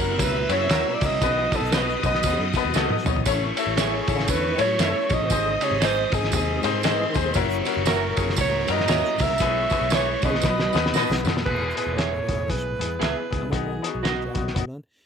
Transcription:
Already playing: F#3 A#3 C#4 E4 A#4 F#5 F#6
0.00 F#1 E4 F#4 A#4
0.18 C#2 C#4 E4 F#4 A#4 E5 E6, kick, ride, tambourine, high conga, low conga
0.23 B4
0.49 F#2 C#4 E4 F#4 C#5, ride, tambourine, high conga
0.53 C#5
0.69 D#2 C#4 E4 F#4 A#4 E5, snare, ride, tambourine, muted conga, high conga
0.94 D5
1.01 C#2 C#4 E4 F#4 A#4, kick, open hi-hat, ride, tambourine, muted conga, low conga
1.06 D#5
1.11 C2
1.21 B1 B3 D#4 F#4 B4 D#5 D#6, kick, hi-hat pedal, ride, tambourine
1.52 B3 D#4 F#4 B4, kick, ride, tambourine
1.56 A4
1.62 B1
1.72 B3 D#4 F#4 B4 D#5, snare, ride, tambourine, muted conga, high conga
2.03 B1 B3 D#4 F#4 B4 D#5, kick, ride, tambourine
2.15 snare
2.22 D#2 B3 D#4, kick, ride, tambourine, high conga, low conga
2.26 F#4 B4
2.39 F#2
2.53 B3 D#4 F#4, kick, ride, tambourine, high conga
2.57 B4
2.65 D#2
2.74 C#2 B3 D#4 F#4 A4 B4 D#5, snare, tambourine, muted conga, high conga
2.90 high tom
3.04 B1 B3 D#4 F#4 C#5, mid tom, tambourine, muted conga, low conga
3.16 A1, floor tom
3.25 A1 A3 C#4 E4 A4 C#5 C#6, kick, ride, tambourine
3.55 C#4 E4 A4 E5, ride, tambourine, muted conga
3.67 A1
3.77 C#4 E4 G#4 A4 C#5 E5, snare, ride, tambourine, high conga
4.08 A1 C#4 E4 A4 E5, kick, ride, tambourine
4.20 snare
4.28 E2 C#4 E4 A4 B4 C#5, kick, ride, tambourine, high conga, low conga
4.58 A2 C#4 E4 A4 C#5, ride, tambourine, high conga
4.79 F#2 C#4 E4 A4 C#5 E5, snare, ride, tambourine, high conga
5.09 A#1 C#4 E4 A4 C#5 D#5, kick, ride, tambourine, low conga
5.20 A1
5.28 G#1 G#3 C4 D#4 G#4 C5 D#5 D#6, kick, ride, tambourine
5.61 C4 D#4 G#4 C5 C#5, ride, tambourine
5.71 G#1
5.81 C4 D#4 G#4 C5 D#5, snare, ride, tambourine, high conga
5.85 C5
6.12 G#1 C4 D#4 G#4 D#5, kick, ride, tambourine, muted conga
6.24 snare
6.32 D#2 C4 D#4 G#4 D#5, kick, ride, tambourine, high conga, low conga
6.62 G#2 C4 D#4 G#4 C5 C6, ride, tambourine, high conga
6.83 C4 D#4 G#4 C5 D#5, snare, ride, tambourine, muted conga, high conga
7.14 D#2 C4 D#4 G#4 C5, kick, ride, tambourine, muted conga, low conga
7.34 F#1 F#3 A#3 C#4 E4 F#4 A#4 C#5 C#6, kick, ride, tambourine, muted conga
7.65 C#4 E4 F#4 A#4, ride, tambourine, muted conga
7.77 F#1
7.86 C#4 E4 F#4 A#4 E5, snare, ride, tambourine, high conga
8.16 F#1 C#4 E4 F#4 G#4, kick, ride, tambourine
8.29 snare
8.36 C#2 C#4 E4 F#4 A#4 C#5 A#5, kick, ride, tambourine, high conga, low conga
8.41 C#5
8.67 F#2 C#4 E4 F#4 A#4, ride, tambourine, high conga
8.72 D#5
8.80 snare
8.88 D#2 C#4 E4 F#4 A#4 C#5 E5, snare, ride, tambourine, muted conga, high conga
9.18 C#2 C#4 E4 F#4, kick, open hi-hat, ride, tambourine, muted conga, low conga
9.22 A#4 E5
9.30 C2
9.38 B1 G#3 B3 E4 G#4 B4 C#5 C#6, kick, hi-hat pedal, ride, tambourine
9.70 B3 E4 G#4 B4, kick, ride, tambourine
9.81 B1
9.90 B3 E4 G#4 B4 E5, snare, ride, tambourine, muted conga, high conga
9.95 B4 C#5
10.21 B1 B3 E4 G#4 D#5, kick, ride, tambourine, high conga
10.25 B4
10.35 snare
10.41 B1 F#3 B3 D#4 F#4 B4 B5, kick, snare, tambourine, high conga, low conga
10.46 B4
10.60 snare
10.72 D#2 B3 D#4 F#4 B4, snare, tambourine, high conga
10.86 snare
10.93 B3 D#4 F#4 B4 D#5, snare, tambourine, muted conga, high conga
11.10 B1, snare
11.23 F#2 B3 D#4 F#4 A4, snare, tambourine, muted conga, low conga
11.36 F2, snare
11.45 E1 B3 E4 G#4 B4, kick, crash
11.75 B3 E4 G#4 B4, closed hi-hat
11.86 E1
11.96 B3 E4 G#4 B4 C#5 E5, snare, closed hi-hat, high conga
12.27 E1 B3 E4 G#4, kick, closed hi-hat, muted conga, high conga
12.48 B1 B3 E4 G#4 B4, kick, closed hi-hat, high conga, low conga
12.79 E2 B3 E4 G#4, closed hi-hat, high conga
12.99 C#2 B3 E4 G#4 B4 E5, snare, closed hi-hat, high conga
13.30 C#2 B3 E4 G#4, kick, closed hi-hat, low conga
13.42 C2
13.50 B1 B3 D#4 F#4 G4 G#4, kick, closed hi-hat
13.82 B3 D#4 G#4, closed hi-hat
13.86 F#4
13.95 B1
14.02 B3 D#4 F#4 B4 D#5, snare, closed hi-hat, muted conga, high conga
14.34 B1 B3 D#4 F#4, kick, closed hi-hat, muted conga, high conga
14.48 snare
14.55 F#1 B3 D#4 F#4, kick, closed hi-hat, muted conga, high conga, low conga

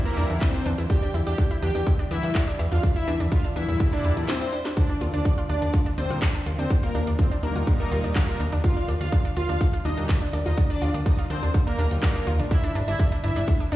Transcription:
Already playing: A#2 G3 E4
0.05 A#3 E4 A#4 E5
0.17 E2 D4 D5, open hi-hat
0.30 E2 A#2 G3 D4 E4 D5, closed hi-hat
0.41 C4 E4 C5 E5, kick, clap, closed hi-hat
0.54 D4 D5
0.66 E2 D4 D5, open hi-hat
0.78 E2 E4 E5, closed hi-hat
0.90 D4 G4 D5 G5, kick, closed hi-hat
1.02 D4 D5
1.14 E2 E4 E5, open hi-hat
1.27 E2 D4 G4 D5 G5, closed hi-hat
1.38 D4 D5, kick, closed hi-hat
1.51 E4 E5
1.62 E2 D4 G4 D5 G5, open hi-hat
1.75 E2 D4 D5, closed hi-hat
1.87 E4 E5, kick, closed hi-hat
1.99 D4 D5
2.11 E2 A#2 G3 D4 E4 D5 E5, open hi-hat
2.23 E2 E4 E5, closed hi-hat
2.35 D4 D5, kick, clap, closed hi-hat
2.48 D4 D5
2.59 E2 E4 E5, open hi-hat
2.72 E2 D4 F4 D5 F5, closed hi-hat
2.83 D4 D5, kick, closed hi-hat
2.96 E4 E5
3.08 E2 D4 D5, open hi-hat
3.20 E2 D4 D5, closed hi-hat
3.32 E4 F4 E5 F5, kick, closed hi-hat
3.44 D4 D5
3.56 E2 A#2 G3 D4 E4 D5 E5, open hi-hat
3.68 E2 E4 E5, closed hi-hat
3.80 D4 D5, kick, closed hi-hat
3.93 D4 D5
4.04 E1 E4 E5, open hi-hat
4.17 E2 A#2 G3 D4 E4 D5, closed hi-hat
4.29 C4 D4 C5 D5, snare, clap, closed hi-hat
4.41 E4 E5
4.53 D4 D5, open hi-hat
4.65 D4 D5, snare, closed hi-hat
4.77 D4 D5, kick, closed hi-hat
4.89 D4 D5
5.01 D#2 F4 F5, open hi-hat
5.14 D#2 D4 D5, closed hi-hat
5.25 D4 D5, kick, closed hi-hat
5.38 F4 F5
5.49 D#2 D4 D5, open hi-hat
5.62 D#2 D4 D5, closed hi-hat
5.74 F4 F5, kick, closed hi-hat
5.86 D4 D5
5.98 D#2 A#2 G3 C4 D4 D#4 C5 D5, open hi-hat
6.10 D#2 F4 F5, closed hi-hat
6.22 D4 D5, kick, clap, closed hi-hat
6.35 D4 D5
6.46 D#2 F4 F5, open hi-hat
6.59 D#2 C4 D4 C5 D5, closed hi-hat
6.70 D4 D5, kick, closed hi-hat
6.83 A#3 F4 A#4 F5
6.95 D#2 D4 D5, open hi-hat
7.07 D#2 D4 D5, closed hi-hat
7.19 C4 F4 C5 F5, kick, closed hi-hat
7.31 D4 D5
7.43 D#2 A#2 G3 A#3 D4 D#4 A#4 D5, open hi-hat
7.55 D#2 F4 F5, closed hi-hat
7.67 D4 D5, kick, closed hi-hat
7.80 A#3 D4 A#4 D5
7.91 D#2 F4 F5, open hi-hat
8.04 D#2 A#2 G3 D4 D#4 D5, closed hi-hat
8.16 A#3 D4 A#4 D5, kick, clap, closed hi-hat
8.28 F4 F5
8.40 D#2 D4 D5, open hi-hat
8.52 D#2 D4 D5, closed hi-hat
8.64 F4 F5, kick, closed hi-hat
8.77 D4 D5
8.88 D#2 D4 D5, open hi-hat
9.01 D#2 F4 F5, closed hi-hat
9.12 D4 D5, kick, closed hi-hat
9.25 D4 D5
9.37 D#2 F4 F5, open hi-hat
9.49 D#2 D4 D5, closed hi-hat
9.61 D4 D5, kick, closed hi-hat
9.73 F4 F5
9.85 D#2 A#2 G3 D4 D#4 D5 D#5, open hi-hat
9.97 D#2 D4 D5, closed hi-hat
10.09 F4 F5, kick, clap, closed hi-hat
10.22 D4 D5
10.33 D#2 D4 D5, open hi-hat
10.46 D#2 D#4 F4 D#5 F5, closed hi-hat
10.58 D4 D5, kick, closed hi-hat
10.70 D4 D5
10.82 D#2 F4 F5, open hi-hat
10.94 D#2 D4 D5, closed hi-hat
11.06 D4 D#4 D5 D#5, kick, closed hi-hat
11.18 F4 F5
11.30 D#2 C4 D4 C5 D5, open hi-hat
11.43 D#2 D4 D5, closed hi-hat
11.54 F4 F5, kick, closed hi-hat
11.67 A#3 D4 A#4 D5
11.79 D#1 A#2 G3 D4 D#4 D5, open hi-hat
11.91 D#2 A#2 G3 D#4 F4 F5, closed hi-hat
12.03 A#3 D4 A#4 D5, kick, clap, closed hi-hat
12.15 D4 D5
12.27 D#2 F4 F5, open hi-hat
12.39 A#1 D4 D5, closed hi-hat
12.51 D4 E4 D5 E5, kick, closed hi-hat
12.64 D4 D5
12.75 G1 D4 D5, open hi-hat
12.88 G1 D4 E4 D5 E5, closed hi-hat
12.99 D4 D5, kick, closed hi-hat
13.12 D4 D5
13.24 G1 D4 E4 D5 E5, open hi-hat
13.36 G1 D4 D5, closed hi-hat
13.48 D4 D5, kick, closed hi-hat
13.60 D4 D5
13.72 G1 A#2 A3 D4 G4 D5, open hi-hat

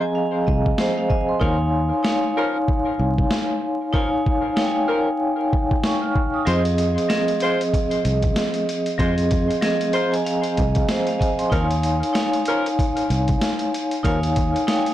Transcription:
Already playing: F3 C4 G#4 D#5 A#5
0.02 G#5
0.15 F5
0.47 C2 D#5, kick
0.66 kick
0.78 C5, snare
0.98 F5
1.10 D#5 G#5, kick
1.29 C6
1.40 D#2 F3 C#4 D#4 A#4 C#5 F5 G#5, kick
2.03 D#4 C#5 F5 G#5, snare
2.37 F3 C#4 A#4
2.68 kick
2.99 C2
3.18 kick
3.31 snare
3.93 F3 C#4 D#4 A#4 C#5 F5 G#5, kick
4.26 kick
4.56 D#4 C#5 F5 G5, snare
4.66 G#5
4.88 F3 C#4 A#4
5.53 kick
5.71 kick
5.83 C#6, snare
6.01 F6
6.15 kick
6.34 D#6
6.45 F2 F3 G#3 C4 F4 G#4 C5 D#5, closed hi-hat
6.65 closed hi-hat
6.78 closed hi-hat
6.98 closed hi-hat
7.08 F3 C4 G#4 D#5, snare, closed hi-hat
7.28 closed hi-hat
7.40 G#3 F4 C5, closed hi-hat
7.61 closed hi-hat
7.74 kick, closed hi-hat
7.91 closed hi-hat
8.05 C2, closed hi-hat
8.22 kick, closed hi-hat
8.36 snare, closed hi-hat
8.54 closed hi-hat
8.69 closed hi-hat
8.86 closed hi-hat
8.98 F2 F3 G#3 C4 F4 G#4 C5 D#5, kick, closed hi-hat
9.18 closed hi-hat
9.31 kick, closed hi-hat
9.51 closed hi-hat
9.61 F3 C4 G#4 D#5, snare, closed hi-hat
9.81 closed hi-hat
9.93 G#3 F4 C5 A#5, closed hi-hat
10.12 G#5, closed hi-hat
10.25 F5, closed hi-hat
10.44 closed hi-hat
10.57 C2 D#5, kick, closed hi-hat
10.75 kick, closed hi-hat
10.88 C5, snare, closed hi-hat
11.07 F5, closed hi-hat
11.19 D#5 G#5, kick, closed hi-hat
11.39 C6, closed hi-hat
11.50 D#2 F3 C#4 D#4 A#4 C#5 F5 G#5, kick, closed hi-hat
11.71 closed hi-hat
11.83 closed hi-hat
12.03 closed hi-hat
12.13 D#4 C#5 F5 G#5, snare, closed hi-hat
12.33 closed hi-hat
12.46 F3 C#4 A#4, closed hi-hat
12.66 closed hi-hat
12.79 kick, closed hi-hat
12.97 closed hi-hat
13.10 C2, closed hi-hat
13.28 kick, closed hi-hat
13.41 snare, closed hi-hat
13.59 closed hi-hat
13.74 closed hi-hat
13.91 closed hi-hat
14.03 D#2 F3 C#4 D#4 A#4 C#5 F5 G#5, kick, closed hi-hat
14.23 closed hi-hat
14.36 kick, closed hi-hat
14.56 closed hi-hat
14.67 D#4 C#5 F5 G5, snare, closed hi-hat
14.77 G#5
14.86 closed hi-hat

